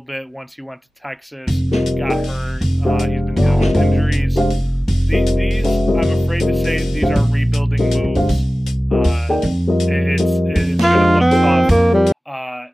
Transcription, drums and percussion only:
1.48 open hi-hat
1.72 snare
1.86 closed hi-hat
2.10 open hi-hat
2.24 open hi-hat
2.61 open hi-hat
2.99 closed hi-hat
3.37 open hi-hat
3.61 snare
3.74 open hi-hat
4.12 closed hi-hat
4.36 open hi-hat
4.50 open hi-hat
4.88 open hi-hat
5.26 closed hi-hat
5.51 open hi-hat
5.64 open hi-hat
6.02 open hi-hat
6.40 closed hi-hat
6.64 open hi-hat
6.78 open hi-hat
7.16 open hi-hat
7.53 closed hi-hat
7.77 open hi-hat
7.91 closed hi-hat
8.15 open hi-hat
8.29 open hi-hat
8.66 closed hi-hat
9.04 open hi-hat
9.42 open hi-hat
9.80 closed hi-hat
10.18 closed hi-hat
10.55 open hi-hat
10.79 snare, ride
11.31 open hi-hat
11.69 open hi-hat
12.06 closed hi-hat

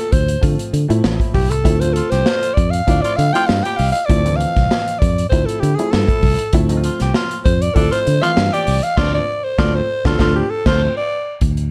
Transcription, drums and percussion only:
0.12 kick, closed hi-hat
0.28 closed hi-hat
0.43 kick, closed hi-hat
0.59 closed hi-hat
0.74 closed hi-hat
0.90 closed hi-hat
1.04 snare
1.20 kick, closed hi-hat
1.35 kick, open hi-hat
1.51 closed hi-hat
1.65 kick, closed hi-hat
1.81 closed hi-hat
1.96 closed hi-hat
2.12 snare, closed hi-hat
2.26 snare
2.43 closed hi-hat
2.57 kick, closed hi-hat
2.73 closed hi-hat
2.88 kick, closed hi-hat
3.04 closed hi-hat
3.19 closed hi-hat
3.35 closed hi-hat
3.49 snare
3.65 closed hi-hat
3.79 open hi-hat
3.95 closed hi-hat
4.10 kick, closed hi-hat
4.26 closed hi-hat
4.40 closed hi-hat
4.56 kick, snare, closed hi-hat
4.71 snare
4.88 closed hi-hat
5.02 kick, closed hi-hat
5.18 closed hi-hat
5.32 kick, closed hi-hat
5.49 closed hi-hat
5.63 closed hi-hat
5.79 closed hi-hat
5.93 snare
6.08 kick, closed hi-hat
6.23 kick, open hi-hat
6.39 closed hi-hat
6.53 kick, closed hi-hat
6.69 closed hi-hat
6.84 closed hi-hat
7.00 snare, closed hi-hat
7.14 snare
7.31 closed hi-hat
7.46 kick, closed hi-hat
7.62 closed hi-hat
7.76 kick, closed hi-hat
7.92 closed hi-hat
8.07 closed hi-hat
8.23 closed hi-hat
8.37 snare
8.54 closed hi-hat
8.67 open hi-hat
8.83 closed hi-hat
8.98 kick, snare, crash
9.58 kick, snare
10.05 kick, snare
10.19 kick, snare
10.66 kick, snare, crash
11.41 kick, closed hi-hat
11.57 closed hi-hat

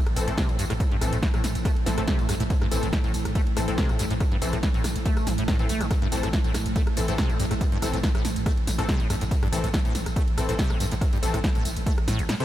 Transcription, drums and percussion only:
0.06 cross-stick, ride
0.16 open hi-hat, ride, tambourine
0.28 closed hi-hat, ride
0.38 kick, cross-stick, snare, closed hi-hat, ride, tambourine
0.49 ride, tambourine
0.59 open hi-hat, ride, tambourine
0.70 cross-stick, closed hi-hat, ride, tambourine
0.80 kick, closed hi-hat, ride, tambourine
0.91 ride
1.01 cross-stick, open hi-hat, ride, tambourine
1.13 closed hi-hat, ride, tambourine
1.23 kick, snare, closed hi-hat, ride, tambourine
1.34 cross-stick, ride, tambourine
1.44 snare, open hi-hat, ride, tambourine
1.55 closed hi-hat, ride, tambourine
1.65 kick, cross-stick, closed hi-hat, ride, tambourine
1.76 ride
1.86 snare, open hi-hat, ride, tambourine
1.98 cross-stick, closed hi-hat, ride, tambourine
2.08 kick, snare, closed hi-hat, ride, tambourine
2.19 ride, tambourine
2.29 cross-stick, open hi-hat, ride, tambourine
2.40 closed hi-hat, ride, tambourine
2.50 kick, closed hi-hat, ride, tambourine
2.61 cross-stick, ride
2.71 open hi-hat, ride, tambourine
2.83 closed hi-hat, ride, tambourine
2.93 kick, cross-stick, snare, closed hi-hat, ride, tambourine
3.04 ride, tambourine
3.14 open hi-hat, ride, tambourine
3.25 cross-stick, closed hi-hat, ride, tambourine
3.35 kick, closed hi-hat, ride, tambourine
3.47 ride
3.57 cross-stick, open hi-hat, ride, tambourine
3.68 closed hi-hat, ride, tambourine
3.78 kick, snare, closed hi-hat, ride, tambourine
3.89 cross-stick, ride, tambourine
3.99 open hi-hat, ride, tambourine
4.11 closed hi-hat, ride, tambourine
4.20 kick, cross-stick, closed hi-hat, ride, tambourine
4.32 ride
4.42 open hi-hat, ride, tambourine
4.53 cross-stick, closed hi-hat, ride, tambourine
4.63 kick, snare, closed hi-hat, ride, tambourine
4.74 ride, tambourine
4.84 cross-stick, snare, open hi-hat, ride, tambourine
4.96 closed hi-hat, ride, tambourine
5.06 kick, closed hi-hat, ride, tambourine
5.17 cross-stick, ride, tambourine
5.27 snare, open hi-hat, ride, tambourine
5.38 closed hi-hat, ride, tambourine
5.48 kick, cross-stick, snare, closed hi-hat, ride, tambourine
5.59 ride, tambourine
5.69 open hi-hat, ride, tambourine
5.81 cross-stick, closed hi-hat, ride, tambourine
5.91 kick, cross-stick, closed hi-hat, ride, tambourine
6.02 ride
6.12 open hi-hat, ride, tambourine
6.23 cross-stick, closed hi-hat, ride, tambourine
6.33 kick, snare, closed hi-hat, ride, tambourine
6.44 ride, tambourine
6.54 cross-stick, snare, open hi-hat, ride, tambourine
6.66 closed hi-hat, ride, tambourine
6.76 kick, closed hi-hat, ride, tambourine
6.87 cross-stick, ride
6.97 open hi-hat, ride, tambourine
7.08 closed hi-hat, ride, tambourine
7.18 kick, cross-stick, snare, closed hi-hat, ride, tambourine
7.30 ride, tambourine
7.40 open hi-hat, ride, tambourine
7.51 cross-stick, closed hi-hat, ride, tambourine
7.61 kick, closed hi-hat, ride, tambourine
7.72 ride
7.82 cross-stick, open hi-hat, ride, tambourine
7.94 closed hi-hat, ride, tambourine
8.03 kick, snare, closed hi-hat, ride, tambourine
8.15 cross-stick, ride, tambourine
8.25 snare, open hi-hat, ride, tambourine
8.36 closed hi-hat, ride, tambourine
8.46 kick, cross-stick, closed hi-hat, ride, tambourine
8.57 ride
8.67 snare, open hi-hat, ride, tambourine
8.79 cross-stick, closed hi-hat, ride, tambourine
8.89 kick, snare, closed hi-hat, ride, tambourine
9.00 ride, tambourine
9.10 cross-stick, open hi-hat, ride, tambourine
9.21 closed hi-hat, ride, tambourine
9.31 kick, closed hi-hat, ride, tambourine
9.43 cross-stick, ride
9.53 open hi-hat, ride, tambourine
9.64 closed hi-hat, ride, tambourine
9.74 kick, cross-stick, snare, closed hi-hat, ride, tambourine
9.85 ride, tambourine
9.95 snare, open hi-hat, ride, tambourine
10.06 cross-stick, closed hi-hat, ride, tambourine
10.16 kick, closed hi-hat, ride, tambourine
10.28 ride
10.38 cross-stick, open hi-hat, ride, tambourine
10.49 closed hi-hat, ride, tambourine
10.59 kick, snare, closed hi-hat, ride, tambourine
10.70 cross-stick, ride, tambourine
10.80 open hi-hat, ride, tambourine
10.91 closed hi-hat, ride, tambourine
11.01 kick, cross-stick, closed hi-hat, ride, tambourine
11.13 ride, tambourine
11.23 open hi-hat, ride, tambourine
11.34 cross-stick, closed hi-hat, ride, tambourine
11.44 kick, snare, closed hi-hat, ride, tambourine
11.55 ride, tambourine
11.65 open hi-hat, ride, tambourine
11.77 closed hi-hat, ride, tambourine
11.86 kick, closed hi-hat, ride, tambourine
11.98 cross-stick, ride
12.08 snare, open hi-hat, ride, tambourine
12.19 closed hi-hat, ride, tambourine
12.29 cross-stick, snare, closed hi-hat, ride, tambourine
12.40 ride, tambourine

